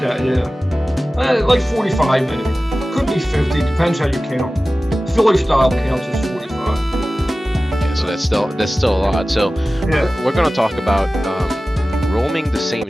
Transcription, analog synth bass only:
0.18 0.25 E2 soft
0.35 0.43 E2 medium
0.61 0.69 F#2 medium
0.71 0.84 D2 medium
0.88 0.95 D2 medium
0.97 1.11 D3 loud
1.14 1.22 D2 loud
1.40 1.48 A1 medium
1.50 1.71 B1 loud
1.92 2.00 B1 loud
2.29 2.35 D2 soft
2.45 2.53 D2 medium
2.55 2.68 A1 loud
2.71 2.79 G1 loud
2.98 3.06 G1 medium
3.24 3.32 A1 loud
3.34 3.47 D2 loud
3.50 3.58 C#2 loud
3.60 3.82 D2 loud
4.03 4.11 D2 medium
4.39 4.46 F#2 soft
4.56 4.64 F#2 medium
4.66 4.79 C#2 loud
4.82 4.90 B1 medium
5.08 5.16 B1 loud
5.35 5.43 C#2 medium
5.44 5.58 G1 loud
5.61 5.69 A1 medium
5.71 5.92 B1 loud
6.14 6.22 B1 medium
6.50 6.57 D2 soft
6.66 6.74 D2 medium
6.76 6.89 A1 loud
6.93 7.01 G1 loud
7.19 7.27 G1 medium
7.45 7.53 A1 medium
7.55 7.69 D2 loud
7.72 7.80 C#2 medium
7.81 8.03 D2 loud
8.24 8.32 D2 medium
8.60 8.67 F#2 soft
8.77 8.85 F#2 medium
8.87 9.00 C#2 loud
9.03 9.11 B1 medium
9.30 9.37 B1 medium
9.56 9.64 C#2 loud
9.66 9.79 G1 loud
9.82 9.90 A1 medium
9.92 10.13 B1 loud
10.35 10.43 B1 loud
10.71 10.78 D2 soft
10.88 10.95 D2 medium
10.97 11.11 A1 loud
11.14 11.22 G1 loud
11.40 11.48 G1 medium
11.66 11.74 A1 loud
11.76 11.90 D2 loud
11.93 12.01 C#2 loud
12.03 12.24 D2 loud
12.45 12.53 D2 medium

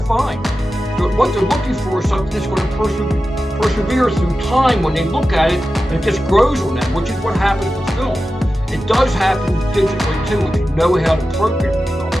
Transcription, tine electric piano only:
0.19 0.55 G#3 medium
0.19 0.55 B3 medium
0.19 0.55 D#4 medium
0.19 0.55 G#4 medium
0.58 0.95 G#3 medium
0.58 0.95 B3 medium
0.58 0.95 D#4 medium
0.58 0.95 G#4 medium
0.98 1.22 G#3 medium
0.98 1.22 B3 medium
0.98 1.22 D#4 medium
0.98 1.22 G#4 medium
1.38 1.48 G#3 medium
1.38 1.48 B3 medium
1.38 1.48 D#4 medium
1.38 1.48 B4 medium
1.51 1.88 G#3 medium
1.51 1.88 B3 medium
1.51 1.88 D#4 medium
1.51 1.88 B4 loud
1.91 2.28 G#3 medium
1.91 2.28 C#4 medium
1.91 2.28 E4 medium
1.91 2.28 G#4 medium
2.31 2.68 G#3 medium
2.31 2.68 C#4 medium
2.31 2.68 E4 medium
2.31 2.68 G#4 medium
2.71 3.08 G#3 medium
2.71 3.08 C#4 medium
2.71 3.07 E4 medium
2.71 3.08 G#4 medium
3.11 3.35 G#3 medium
3.11 3.35 C#4 medium
3.11 3.35 E4 medium
3.11 3.35 G#4 medium
3.37 3.74 G#3 medium
3.37 3.74 C#4 medium
3.37 3.74 E4 medium
3.37 3.74 G#4 medium
3.77 4.40 G#3 medium
3.77 4.40 C#4 medium
3.77 4.40 E4 medium
3.77 4.40 B4 loud
4.43 4.80 G#3 medium
4.43 4.80 C#4 medium
4.43 4.80 E4 medium
4.43 4.80 G#4 medium
4.83 5.20 G#3 medium
4.83 5.20 C#4 medium
4.83 5.20 E4 medium
4.83 5.20 G#4 medium
5.23 5.47 G#3 medium
5.23 5.47 C#4 medium
5.23 5.47 E4 medium
5.23 5.47 G#4 medium
5.50 5.86 G#3 medium
5.50 5.86 C#4 medium
5.50 5.86 E4 medium
5.50 5.86 G#4 medium
5.89 6.28 G#3 medium
5.89 6.28 C#4 medium
5.89 6.28 E4 medium
5.89 6.28 B4 loud
6.56 6.92 A3 medium
6.56 6.92 C#4 medium
6.56 6.92 F#4 medium
6.56 6.92 A4 medium
6.96 7.32 A3 medium
6.96 7.32 C#4 medium
6.96 7.32 F#4 medium
6.96 7.32 A4 medium
7.35 7.59 A3 medium
7.35 7.59 C#4 medium
7.35 7.59 F#4 medium
7.35 7.59 A4 medium
7.62 7.99 A3 medium
7.62 7.99 C#4 medium
7.62 7.99 F#4 medium
7.62 7.99 A4 medium
8.02 8.40 A3 medium
8.02 8.40 C#4 medium
8.02 8.40 F#4 medium
8.02 8.40 B4 loud
8.68 9.05 G#3 medium
8.68 9.05 B3 medium
8.68 9.05 D#4 medium
8.68 9.05 G#4 medium
9.08 9.45 G#3 medium
9.08 9.45 B3 medium
9.08 9.45 D#4 medium
9.08 9.45 G#4 medium
9.48 9.72 G#3 medium
9.48 9.72 B3 medium
9.48 9.72 D#4 medium
9.48 9.72 G#4 medium
9.74 10.11 G#3 medium
9.74 10.11 B3 medium
9.74 10.11 D#4 medium
9.74 10.11 G#4 medium
10.14 10.52 G#3 loud
10.14 10.52 B3 medium
10.14 10.52 D#4 medium
10.14 10.52 B4 loud
10.81 11.17 B3 medium
10.81 11.17 E4 medium
10.81 11.17 F#4 medium
10.81 11.17 B4 medium
11.20 11.57 B3 medium
11.20 11.57 E4 medium
11.20 11.57 F#4 medium
11.20 11.57 B4 medium
11.60 11.84 B3 medium
11.60 11.84 E4 medium
11.60 11.84 F#4 medium
11.60 11.84 B4 medium
11.87 12.19 B3 medium
11.87 12.19 E4 medium
11.87 12.19 F#4 medium
11.87 12.19 B4 medium

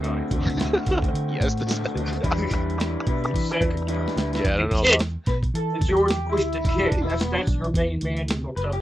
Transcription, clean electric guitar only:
0.03 0.29 D3 medium
0.03 0.30 A3 medium
0.03 0.31 C4 medium
0.03 0.31 F#4 medium
0.30 0.56 D3 medium
0.30 0.56 A3 medium
0.30 0.56 C4 medium
0.30 0.57 F#4 medium
0.57 0.84 D3 medium
0.57 0.84 A3 medium
0.57 0.85 C4 medium
0.57 0.86 F#4 medium
0.85 1.03 D3 medium
0.85 1.02 A3 medium
0.85 1.02 C4 soft
0.85 1.01 F#4 medium
1.02 1.30 A3 soft
1.02 1.29 C4 soft
1.02 1.28 F#4 medium
1.29 1.66 A3 soft
1.29 1.66 C4 soft
1.29 1.67 F#4 medium
1.66 1.94 D3 medium
1.66 1.95 A3 medium
1.66 1.96 C4 medium
1.66 1.96 F#4 medium
1.95 2.12 D3 medium
1.95 2.13 A3 medium
1.95 2.12 C4 medium
1.95 2.11 F#4 medium
2.12 2.23 A3 soft
2.12 2.23 C4 soft
2.12 2.23 F#4 soft
2.22 2.51 E3 medium
2.22 2.48 G3 medium
2.22 2.49 D4 medium
2.22 2.50 E4 medium
2.22 2.51 B4 medium
2.50 2.77 G3 medium
2.50 2.77 D4 medium
2.50 2.78 E4 medium
2.50 2.78 B4 medium
2.78 3.06 E3 medium
2.78 3.05 G3 medium
2.78 3.05 D4 medium
2.78 3.06 E4 medium
2.78 3.06 B4 medium
3.06 3.23 G3 medium
3.06 3.23 D4 medium
3.06 3.21 E4 medium
3.06 3.20 B4 medium
3.21 3.50 D4 soft
3.21 3.49 E4 soft
3.21 3.48 B4 medium
3.49 3.87 D4 soft
3.49 3.87 E4 medium
3.49 3.87 B4 medium
3.87 4.16 E3 medium
3.87 4.14 G3 medium
3.87 4.15 D4 medium
3.87 4.16 E4 medium
3.87 4.17 B4 medium
4.15 4.33 G3 medium
4.15 4.33 D4 medium
4.15 4.33 E4 medium
4.15 4.31 B4 medium
4.32 4.45 D4 soft
4.32 4.45 E4 medium
4.32 4.44 B4 medium
5.27 5.35 B4 medium
5.55 5.92 A4 medium
5.92 6.29 G4 medium
6.30 6.63 E4 medium
6.67 6.85 E4 medium
6.84 7.02 D4 medium
7.02 7.20 E4 medium
7.20 7.38 B3 medium
7.38 7.66 D4 medium
8.56 8.61 B4 medium
8.73 8.80 G4 medium

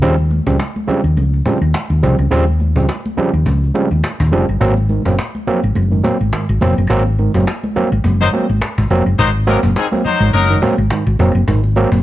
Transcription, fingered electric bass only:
0.03 0.39 D#2 loud
0.47 0.57 C#2 medium
0.88 muted fingered electric bass stroke medium
1.04 1.14 D#2 medium
1.17 1.40 C#2 medium
1.62 1.72 D#2 medium
1.90 2.01 D#2 medium
2.04 2.16 C2 medium
2.19 2.29 C#2 loud
2.32 2.76 D#2 loud
2.76 2.86 C#2 medium
3.17 muted fingered electric bass stroke soft
3.33 3.44 D#2 medium
3.46 3.70 C#2 loud
3.91 4.01 D#2 medium
4.20 4.30 D#2 loud
4.33 4.46 F1 loud
4.49 4.59 G1 loud
4.61 4.98 G#1 loud
5.06 5.16 F#1 loud
5.48 muted fingered electric bass stroke soft
5.64 5.74 G#1 medium
5.76 5.99 F#1 medium
6.21 6.31 G#1 medium
6.49 6.59 G#1 medium
6.62 6.75 F1 medium
6.78 6.88 F#1 medium
6.90 7.27 G#1 loud
7.35 7.45 F#1 loud
7.77 muted fingered electric bass stroke soft
7.92 8.02 G#1 medium
8.04 8.28 F#1 medium
8.49 8.60 G#1 medium
8.78 8.88 G#1 medium
8.90 9.03 F1 medium
9.06 9.17 F#1 medium
9.19 9.56 G#1 loud
9.63 9.74 F#1 loud
10.05 muted fingered electric bass stroke soft
10.20 10.31 G#1 medium
10.34 10.57 F#1 medium
10.78 10.88 G#1 medium
11.07 11.17 G#1 loud
11.20 11.33 F1 medium
11.35 11.45 F#1 medium
11.48 11.84 G#1 loud
11.92 12.02 F#1 medium

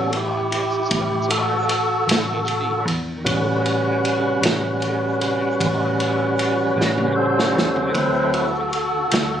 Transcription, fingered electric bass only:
0.00 0.87 A1 medium
0.91 2.04 A1 loud
2.07 2.85 A1 medium
2.85 3.22 E2 medium
3.25 4.39 A1 medium
4.42 5.55 A1 medium
5.61 6.74 A1 loud
6.76 7.55 A1 medium
7.55 7.91 E2 medium
7.94 9.08 D2 medium
9.12 9.39 D2 medium

